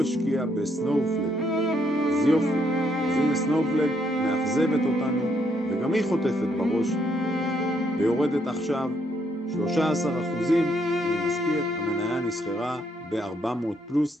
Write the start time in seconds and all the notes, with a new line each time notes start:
Already playing: G3
0.00 A3
0.15 F3 A3
0.47 A4
0.63 C4
0.78 A3 A4
0.94 A3
1.25 F4
1.41 A3 E4
1.57 A4
1.73 C4 D4
2.06 A4
2.22 A3
2.35 F3 A3 C4
2.70 A4
2.86 C4
3.02 A4
3.17 A3
3.49 F4
3.63 A3 C4
3.81 A4
3.96 C4
4.27 A4
4.44 A3
4.58 G3 B3 C4
4.69 B3
4.91 B4
5.07 D4
5.22 A3 B4
5.39 B3
5.72 G4
5.86 G3 B3
6.04 G4
6.21 B3
6.52 B3 G4
6.71 A3
6.87 F3 A3 C4
7.23 A4
7.42 C4
7.60 A4
7.77 A3
8.15 F4
8.35 A3
8.54 A4
8.73 C4
9.12 A4
9.34 A3
9.52 F3 F4
9.58 A4
9.63 C5 F5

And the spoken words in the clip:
השקיע בסנופלג. אז יופי, אז הנה סנופלג מאכזבת אותנו וגם היא חוטפת בראש ויורדת עכשיו 13 אחוזים, אני מזכיר, המניה נסחרה ב-400 פלוס,